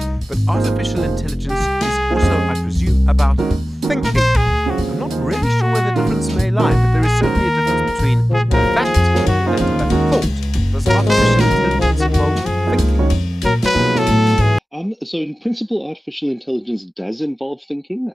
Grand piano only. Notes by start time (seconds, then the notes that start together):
0.54 F3 A#3 D#4 G#4 C5
0.96 F3 A#3 D#4 G#4 C5
2.10 F3 A#3 D#4 G#4 C5
2.21 G#3 C#4 G4 C5 D#5
3.38 D#3 G#3 C#4 F#4 A#4
3.83 D#3 G#3 C#4 F#4 A#4
4.66 C#3 F#3 C4 F4 G#4
5.10 F3 A#3 D#4 G#4 C5
5.96 D#3 G#3 C#4 F#4 A#4
6.58 D#3 G#3 C#4 F#4 A#4
7.22 D#3 G#3 C#4 F#4 C5
7.66 F3 A#3 D#4 G#4 C5
8.51 A#3 D#4 F4 G#4 C5
9.14 F#3 C4 F4 A#4 C#5
9.46 F3 A#3 D#4 G#4 C5
9.90 D#3 G#3 C#4 F#4 A#4
10.86 C3 F#3 F4 A#4 C#5
11.18 E3 A3 D4 G4 B4
11.39 D#3 G#3 C#4 F#4 A#4
12.66 F3 A#3 D#4 G#4 C5
12.98 D#3 G#3 C#4 F#4 C#5
13.74 F3 A#3 D#4 G#4 C5
13.94 F#3 B3 E4 A4 C#5